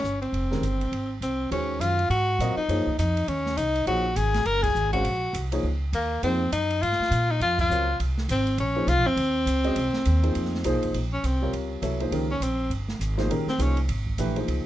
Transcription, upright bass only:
0.03 0.32 G1 medium
0.32 0.61 F1 medium
0.61 0.91 G1 medium
0.92 1.20 G#1 medium
1.21 1.50 C2 medium
1.51 1.79 D#2 medium
1.80 2.09 F#2 medium
2.10 2.39 G#2 medium
2.39 2.56 A#2 medium
2.57 muted upright bass stroke soft
2.69 2.85 F#2 medium
2.87 muted upright bass stroke soft
2.98 3.27 F2 medium
3.28 3.57 D#2 medium
3.57 3.86 C2 medium
3.86 4.15 A#1 medium
4.16 4.45 G#1 medium
4.45 4.74 F#1 medium
4.75 5.03 G#1 medium
5.04 5.33 A#1 medium
5.33 5.62 C2 medium
5.63 5.92 C#2 medium
5.93 6.21 D#2 medium
6.23 6.51 F2 medium
6.52 6.81 F#2 medium
6.82 6.98 G#2 medium
7.00 muted upright bass stroke soft
7.11 7.39 A#2 medium
7.40 7.69 F2 medium
7.70 7.98 C#2 loud
8.00 8.28 C2 medium
8.29 8.57 G#1 medium
8.58 8.86 A#1 medium
8.87 8.97 C2 loud
8.97 9.06 A#1 medium
9.16 9.45 D#2 medium
9.46 9.75 C#2 medium
9.76 9.92 C2 medium
10.06 10.34 D#2 medium
10.36 10.64 F2 medium
10.65 10.74 C2 medium
10.74 10.84 A#1 medium
10.85 10.93 F1 medium
10.94 11.23 A#1 medium
11.23 11.52 C2 medium
11.53 11.81 C#2 medium
11.82 12.10 C2 medium
12.11 12.40 C#2 medium
12.40 12.69 A#1 medium
12.69 12.99 G1 medium
12.99 13.28 G#1 medium
13.29 13.46 A#1 medium
13.46 muted upright bass stroke soft
13.58 13.88 C2 medium
13.88 14.17 G#1 medium
14.18 14.47 A#1 medium
14.48 14.64 C#2 medium

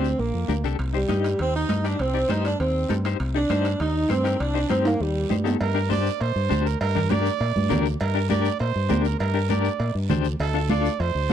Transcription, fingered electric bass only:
0.00 0.13 D2 medium
0.19 0.31 A#1 medium
0.34 0.48 F2 medium
0.49 0.63 D2 medium
0.64 0.78 C2 medium
0.79 1.03 C2 medium
1.09 1.33 G2 medium
1.40 1.64 D#2 medium
1.70 1.94 G2 medium
1.99 2.24 C2 medium
2.30 2.54 G2 medium
2.60 2.84 D#2 medium
2.90 3.14 G2 medium
3.20 3.44 C2 loud
3.50 3.74 G2 medium
3.80 4.04 D#2 medium
4.10 4.34 G2 medium
4.40 4.64 C2 loud
4.70 4.94 G2 medium
5.00 5.24 D#2 medium
5.30 5.54 G2 medium
5.61 6.09 G2 medium
6.21 6.33 A#2 medium
6.36 6.48 G2 medium
6.51 6.75 D2 medium
6.81 7.29 G2 medium
7.40 7.53 A#2 medium
7.56 7.68 G2 medium
7.71 7.95 D2 medium
8.01 8.49 G2 medium
8.60 8.72 A#2 medium
8.76 8.88 G2 medium
8.90 9.14 D2 medium
9.20 9.68 G2 medium
9.80 9.92 A#2 medium
9.95 10.07 G2 medium
10.10 10.34 D2 loud
10.40 10.88 D2 loud
11.00 11.12 F2 loud
11.15 11.27 D2 medium

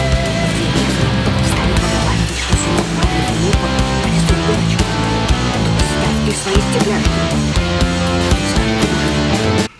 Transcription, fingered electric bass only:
0.00 0.21 C2 medium
0.24 0.68 A1 medium
0.75 0.97 C2 medium
1.00 1.22 C2 medium
1.25 1.47 C2 loud
1.50 1.73 G#1 medium
1.77 1.99 A1 medium
2.00 2.24 A1 medium
2.52 2.76 G1 medium
2.77 3.01 A1 medium
3.02 3.26 B1 medium
3.27 3.51 A1 medium
3.53 4.00 C2 medium
4.03 4.27 A1 medium
4.29 4.52 E2 loud
4.53 4.77 A1 medium
4.79 5.26 A1 medium
5.29 5.53 B1 loud
5.55 5.78 A1 medium
5.79 6.03 D2 medium
6.05 6.28 D2 medium
6.55 6.78 C2 loud
6.78 7.03 D2 medium
7.05 7.29 E2 medium
7.30 7.54 D2 medium
7.55 7.79 F2 medium
7.80 8.28 F2 loud
8.31 8.55 G2 medium
8.56 8.80 A2 medium
8.82 9.29 D2 medium
9.31 9.67 A2 loud

